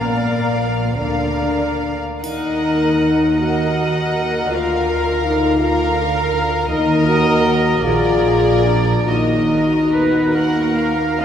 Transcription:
Already playing: A#1 A#2 A#3 A#4 D5 F5
0.98 D2 D3 D4 A#4 D5 F5
2.23 D#2 D#3 D#4 A#4 D#5 F#5, triangle
3.38 F#4 A#4 D#5 F#5
4.51 D2 D3 F4 A#4 F5
5.25 D#4
5.61 F4 A#4 F5
6.69 D#2 D#3 D#4 A#4 D#5
7.07 F#4
7.84 A#1 A#2 F4 G#4 A#4 D5
8.65 D4
9.08 D#2 D#3 D#4 F#4 A#4 D#5
9.92 B3 B4
10.35 A#3 A#4 F#5
10.77 F5
11.18 F4 D#5 F5

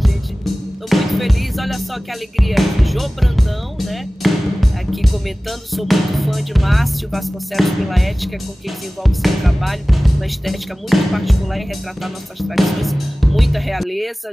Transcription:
0.05 kick, closed hi-hat
0.29 muted conga
0.46 closed hi-hat, high conga
0.87 closed hi-hat
0.91 finger snap, snare
1.13 muted conga, high conga
1.30 kick, closed hi-hat
1.55 high conga
1.72 closed hi-hat, muted conga
1.96 muted conga
2.14 closed hi-hat
2.39 kick, high conga
2.55 finger snap, snare, closed hi-hat, muted conga
2.79 kick, muted conga, low conga
2.99 closed hi-hat
3.22 kick, low conga
3.38 kick, closed hi-hat, muted conga
3.63 muted conga
3.79 closed hi-hat, high conga
4.20 closed hi-hat, muted conga
4.25 finger snap, snare
4.46 muted conga, high conga
4.63 kick, closed hi-hat
4.88 high conga
5.04 kick, closed hi-hat
5.48 closed hi-hat
5.72 high conga
5.91 finger snap, snare, closed hi-hat
6.14 low conga
6.33 closed hi-hat
6.55 kick, snare, low conga
6.71 kick, closed hi-hat, low conga
7.13 closed hi-hat, high conga
7.54 closed hi-hat, muted conga
7.59 finger snap, snare
7.80 high conga
7.97 kick, closed hi-hat
8.22 high conga
8.39 closed hi-hat, muted conga
8.67 snare
8.81 closed hi-hat
9.06 kick, high conga
9.21 finger snap, snare, closed hi-hat, muted conga
9.46 kick, muted conga, low conga
9.66 closed hi-hat
9.88 kick, snare, low conga
10.05 kick, closed hi-hat, low conga
10.46 closed hi-hat, high conga
10.87 closed hi-hat, muted conga
10.92 finger snap, snare
11.13 high conga
11.30 kick, closed hi-hat
11.55 high conga
11.73 closed hi-hat
11.97 snare, muted conga
12.15 closed hi-hat
12.40 high conga
12.56 finger snap, snare, closed hi-hat, muted conga
12.81 muted conga, low conga
13.00 closed hi-hat
13.23 kick, low conga
13.39 kick, closed hi-hat, muted conga, low conga
13.80 high conga

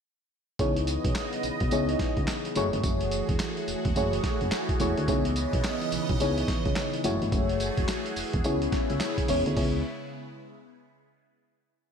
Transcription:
0.59 C#2 C#3 E3 B3 D#4 E4 G#4 C#5 D#5, kick, closed hi-hat, tambourine
0.76 closed hi-hat
0.87 closed hi-hat, tambourine
1.05 B1, kick, closed hi-hat
1.15 snare, clap, closed hi-hat, tambourine
1.33 closed hi-hat
1.43 B1, closed hi-hat, tambourine
1.60 B1, kick, closed hi-hat
1.71 C#2 B3 D#4 E4 G#4 C#5, closed hi-hat, tambourine
1.89 closed hi-hat
1.99 kick, snare, closed hi-hat
2.17 C#2, kick, closed hi-hat
2.27 snare, clap, closed hi-hat, tambourine
2.45 closed hi-hat
2.55 F#1 A3 E4 F#4 G#4 C#5, closed hi-hat, tambourine
2.73 G1, closed hi-hat
2.83 F#1, kick, closed hi-hat, tambourine
3.01 closed hi-hat
3.11 closed hi-hat, tambourine
3.29 E1, kick, closed hi-hat
3.39 snare, clap, closed hi-hat, tambourine
3.57 closed hi-hat
3.68 E1, closed hi-hat, tambourine
3.85 E1, kick, closed hi-hat
3.96 F#1 A3 E4 F#4 G#4 C#5, closed hi-hat, tambourine
4.13 closed hi-hat
4.24 kick, snare, closed hi-hat
4.41 F#1, closed hi-hat
4.52 snare, clap, closed hi-hat, tambourine
4.69 kick, closed hi-hat
4.80 E1 A3 E4 F#4 G#4 C#5, closed hi-hat, tambourine
4.97 D2, closed hi-hat
5.08 C#2 C#3 B3 D#4 E4 G#4 C#5 D#5, kick, closed hi-hat, tambourine
5.25 closed hi-hat
5.36 closed hi-hat, tambourine
5.53 B1, kick, closed hi-hat
5.64 snare, clap, closed hi-hat, tambourine
5.82 closed hi-hat
5.92 B1, closed hi-hat, tambourine
6.09 B1, kick, closed hi-hat
6.20 C#2 B3 D#4 E4 G#4 C#5, closed hi-hat, tambourine
6.38 closed hi-hat
6.48 kick, snare, closed hi-hat
6.65 C#2, kick, closed hi-hat
6.76 snare, clap, closed hi-hat, tambourine
6.94 closed hi-hat
7.04 F#1 A3 E4 F#4 G#4 C#5, closed hi-hat, tambourine
7.22 G1, closed hi-hat
7.32 F#1, kick, closed hi-hat, tambourine
7.49 closed hi-hat
7.60 closed hi-hat, tambourine
7.77 E1, kick, closed hi-hat
7.88 snare, clap, closed hi-hat, tambourine
8.06 closed hi-hat
8.16 E1, open hi-hat, tambourine
8.33 E1, kick, closed hi-hat
8.44 C#2 C#3 B3 C#4 E4 G#4 C#5, closed hi-hat, tambourine
8.62 closed hi-hat
8.72 kick, snare, closed hi-hat
8.90 C#2, closed hi-hat
9.00 snare, clap, closed hi-hat, tambourine
9.18 kick, closed hi-hat
9.28 E1 B3 C#4 E4 G#4 C#5, open hi-hat, tambourine
9.46 D2, closed hi-hat
9.56 C#2 C#3 G#3 B3 E4 G#4 C#5, kick, open hi-hat

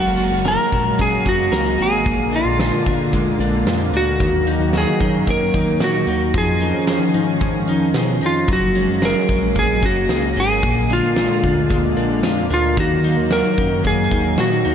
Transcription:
Already playing: F#1 F#3 G#3 A#3 F#4 A#4
0.18 F#4, closed hi-hat
0.31 F#1
0.45 A#4, snare, closed hi-hat
0.72 A#1 F#4, kick, closed hi-hat
0.98 C#4 G#4, kick, closed hi-hat
1.25 F#1 F#4, kick, closed hi-hat
1.52 C#2 A#4, snare, closed hi-hat
1.78 G#1 F#4, closed hi-hat
1.82 G#4
2.05 A#1 A#2 D3, kick, closed hi-hat
2.32 D4 F4, closed hi-hat
2.45 A#1
2.59 F4, snare, closed hi-hat
2.86 D2 D4, kick, closed hi-hat
3.13 G#3, kick, closed hi-hat
3.39 A#1 D4, closed hi-hat
3.65 F2, snare, closed hi-hat
3.93 D2 D4 F#4, closed hi-hat
4.20 D#2 D#3 F#3, kick, closed hi-hat
4.47 D#4, closed hi-hat
4.60 D#2
4.73 F#4, snare, closed hi-hat
4.77 G#4
5.00 F#2 D#4, kick, closed hi-hat
5.27 A#3 A#4, kick, closed hi-hat
5.54 D#2 D#4, kick, closed hi-hat
5.80 A#2 F#4, snare, closed hi-hat
6.07 D#2 D#4, closed hi-hat
6.34 F2 D#3 F3 C#4 G#4, kick, closed hi-hat
6.61 D#4, closed hi-hat
6.74 F2
6.87 G#4, snare, closed hi-hat
7.14 G#2 D#4, closed hi-hat
7.41 C#4, kick, closed hi-hat
7.67 F2 D#4, closed hi-hat
7.94 B2 G#4, snare, closed hi-hat
8.21 F2 D#4, closed hi-hat
8.26 F4
8.48 F#1 F#3 G#3 A#3, kick, closed hi-hat
8.53 F#4
8.75 C#4, closed hi-hat
8.89 F#1
9.02 G#4 A#4, snare, closed hi-hat
9.29 A#1 C#4, kick, closed hi-hat
9.55 A#3 G#4, kick, closed hi-hat
9.83 F#1 C#4 F#4, kick, closed hi-hat
10.09 C#2 G#4, snare, closed hi-hat
10.36 G#1 C#4 G#4, closed hi-hat
10.63 A#1 A#2 D3 G#3, kick, closed hi-hat
10.90 D4 F4, closed hi-hat
11.03 A#1
11.16 F4, snare, closed hi-hat
11.43 D2 D4, kick, closed hi-hat
11.70 G#3, kick, closed hi-hat
11.97 A#1 D4, closed hi-hat
12.23 F2 F4, snare, closed hi-hat
12.50 D2 D4 F4, closed hi-hat
12.77 D#2 D#3 F#3 F#4, kick, closed hi-hat
13.04 D#4, closed hi-hat
13.17 D#2
13.31 F#4 A#4, snare, closed hi-hat
13.58 F#2 D#4, kick, closed hi-hat
13.84 A#3 G#4, kick, closed hi-hat
14.11 D#2 D#4, kick, closed hi-hat
14.38 A#2 F#4, snare, closed hi-hat
14.65 D#2 D#4, closed hi-hat

